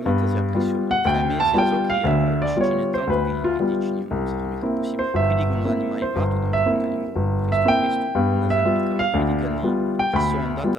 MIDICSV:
0, 0, Header, 1, 2, 480
1, 0, Start_track
1, 0, Tempo, 496689
1, 81, Time_signature, 4, 2, 24, 8
1, 2482, Tempo, 512821
1, 6322, Tempo, 497512
1, 10257, End_track
2, 0, Start_track
2, 0, Title_t, "Grand piano"
2, 0, Program_c, 0, 0
2, 55, Note_on_c, 0, 43, 68
2, 58, Note_on_c, 0, 59, 68
2, 482, Note_off_c, 0, 43, 0
2, 484, Note_off_c, 0, 59, 0
2, 527, Note_on_c, 0, 55, 49
2, 538, Note_on_c, 0, 59, 48
2, 541, Note_on_c, 0, 65, 58
2, 878, Note_on_c, 0, 78, 94
2, 886, Note_off_c, 0, 55, 0
2, 892, Note_off_c, 0, 59, 0
2, 893, Note_off_c, 0, 65, 0
2, 1013, Note_on_c, 0, 38, 70
2, 1026, Note_off_c, 0, 78, 0
2, 1033, Note_on_c, 0, 79, 81
2, 1352, Note_on_c, 0, 81, 103
2, 1355, Note_off_c, 0, 79, 0
2, 1441, Note_off_c, 0, 38, 0
2, 1489, Note_on_c, 0, 55, 53
2, 1491, Note_on_c, 0, 59, 48
2, 1493, Note_on_c, 0, 65, 61
2, 1503, Note_off_c, 0, 81, 0
2, 1530, Note_on_c, 0, 79, 83
2, 1833, Note_on_c, 0, 77, 92
2, 1844, Note_off_c, 0, 79, 0
2, 1848, Note_off_c, 0, 55, 0
2, 1849, Note_off_c, 0, 59, 0
2, 1850, Note_off_c, 0, 65, 0
2, 1967, Note_on_c, 0, 38, 69
2, 1978, Note_on_c, 0, 50, 64
2, 1984, Note_off_c, 0, 77, 0
2, 1995, Note_on_c, 0, 76, 76
2, 2320, Note_off_c, 0, 76, 0
2, 2336, Note_on_c, 0, 74, 82
2, 2405, Note_off_c, 0, 38, 0
2, 2410, Note_off_c, 0, 50, 0
2, 2473, Note_on_c, 0, 59, 43
2, 2474, Note_on_c, 0, 55, 45
2, 2479, Note_on_c, 0, 65, 53
2, 2481, Note_off_c, 0, 74, 0
2, 2518, Note_on_c, 0, 73, 71
2, 2822, Note_off_c, 0, 73, 0
2, 2824, Note_off_c, 0, 55, 0
2, 2824, Note_off_c, 0, 59, 0
2, 2827, Note_off_c, 0, 65, 0
2, 2829, Note_on_c, 0, 72, 74
2, 2953, Note_on_c, 0, 38, 61
2, 2967, Note_off_c, 0, 72, 0
2, 2978, Note_on_c, 0, 71, 68
2, 3297, Note_off_c, 0, 71, 0
2, 3300, Note_on_c, 0, 65, 80
2, 3383, Note_off_c, 0, 38, 0
2, 3391, Note_off_c, 0, 65, 0
2, 3445, Note_on_c, 0, 55, 48
2, 3449, Note_on_c, 0, 59, 41
2, 3450, Note_on_c, 0, 65, 51
2, 3800, Note_off_c, 0, 55, 0
2, 3802, Note_off_c, 0, 59, 0
2, 3803, Note_off_c, 0, 65, 0
2, 3924, Note_on_c, 0, 36, 58
2, 4349, Note_off_c, 0, 36, 0
2, 4407, Note_on_c, 0, 58, 46
2, 4411, Note_on_c, 0, 60, 41
2, 4413, Note_on_c, 0, 64, 50
2, 4747, Note_on_c, 0, 72, 74
2, 4758, Note_off_c, 0, 58, 0
2, 4760, Note_off_c, 0, 60, 0
2, 4761, Note_off_c, 0, 64, 0
2, 4890, Note_on_c, 0, 31, 65
2, 4891, Note_off_c, 0, 72, 0
2, 4909, Note_on_c, 0, 76, 85
2, 5307, Note_off_c, 0, 31, 0
2, 5363, Note_on_c, 0, 60, 44
2, 5365, Note_on_c, 0, 58, 49
2, 5368, Note_on_c, 0, 64, 52
2, 5668, Note_off_c, 0, 76, 0
2, 5710, Note_off_c, 0, 60, 0
2, 5711, Note_off_c, 0, 58, 0
2, 5712, Note_off_c, 0, 64, 0
2, 5712, Note_on_c, 0, 72, 63
2, 5841, Note_on_c, 0, 31, 65
2, 6148, Note_off_c, 0, 72, 0
2, 6193, Note_on_c, 0, 76, 86
2, 6257, Note_off_c, 0, 31, 0
2, 6311, Note_on_c, 0, 58, 50
2, 6312, Note_on_c, 0, 60, 44
2, 6316, Note_on_c, 0, 64, 55
2, 6325, Note_off_c, 0, 76, 0
2, 6664, Note_off_c, 0, 58, 0
2, 6665, Note_off_c, 0, 60, 0
2, 6667, Note_off_c, 0, 64, 0
2, 6790, Note_on_c, 0, 31, 69
2, 7142, Note_on_c, 0, 76, 93
2, 7214, Note_off_c, 0, 31, 0
2, 7266, Note_on_c, 0, 60, 49
2, 7268, Note_on_c, 0, 58, 53
2, 7271, Note_on_c, 0, 64, 54
2, 7282, Note_off_c, 0, 76, 0
2, 7299, Note_on_c, 0, 79, 98
2, 7617, Note_off_c, 0, 60, 0
2, 7618, Note_off_c, 0, 58, 0
2, 7620, Note_off_c, 0, 64, 0
2, 7748, Note_on_c, 0, 59, 70
2, 7750, Note_on_c, 0, 43, 71
2, 8059, Note_off_c, 0, 79, 0
2, 8090, Note_on_c, 0, 76, 89
2, 8171, Note_off_c, 0, 59, 0
2, 8172, Note_off_c, 0, 43, 0
2, 8232, Note_on_c, 0, 55, 50
2, 8233, Note_on_c, 0, 59, 46
2, 8237, Note_on_c, 0, 65, 56
2, 8535, Note_off_c, 0, 76, 0
2, 8561, Note_on_c, 0, 77, 91
2, 8579, Note_off_c, 0, 55, 0
2, 8580, Note_off_c, 0, 59, 0
2, 8582, Note_off_c, 0, 65, 0
2, 8700, Note_on_c, 0, 50, 74
2, 8701, Note_on_c, 0, 38, 72
2, 8707, Note_off_c, 0, 77, 0
2, 9126, Note_off_c, 0, 38, 0
2, 9126, Note_off_c, 0, 50, 0
2, 9176, Note_on_c, 0, 55, 50
2, 9181, Note_on_c, 0, 59, 50
2, 9186, Note_on_c, 0, 65, 57
2, 9528, Note_on_c, 0, 79, 80
2, 9535, Note_off_c, 0, 55, 0
2, 9538, Note_off_c, 0, 59, 0
2, 9540, Note_off_c, 0, 65, 0
2, 9660, Note_on_c, 0, 38, 69
2, 9673, Note_off_c, 0, 79, 0
2, 9688, Note_on_c, 0, 83, 82
2, 10087, Note_off_c, 0, 38, 0
2, 10147, Note_on_c, 0, 55, 50
2, 10155, Note_on_c, 0, 59, 47
2, 10158, Note_on_c, 0, 65, 53
2, 10257, Note_off_c, 0, 55, 0
2, 10257, Note_off_c, 0, 59, 0
2, 10257, Note_off_c, 0, 65, 0
2, 10257, Note_off_c, 0, 83, 0
2, 10257, End_track
0, 0, End_of_file